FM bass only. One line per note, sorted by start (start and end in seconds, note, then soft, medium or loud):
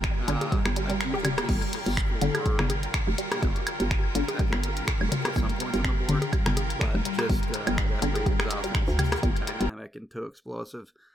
0.00 0.22 G1 loud
0.28 0.36 G1 medium
0.66 1.15 G1 loud
1.14 1.43 D1 loud
1.49 1.57 G1 loud
1.86 2.15 G1 loud
2.21 2.30 G1 medium
2.59 2.88 G1 loud
3.07 3.14 F1 loud
3.43 3.51 G1 loud
3.80 4.09 G1 loud
4.15 4.24 G1 medium
4.53 4.81 G1 loud
5.01 5.08 F1 loud
5.36 5.45 G1 loud
5.74 6.02 G1 loud
6.09 6.17 G1 medium
6.46 6.75 G1 loud
6.95 7.02 F1 loud
7.29 7.38 G1 loud
7.67 7.96 G1 loud
8.02 8.41 G1 medium
8.40 8.68 F1 medium
8.88 9.17 D2 loud
9.23 9.32 G1 loud
9.61 9.70 G1 loud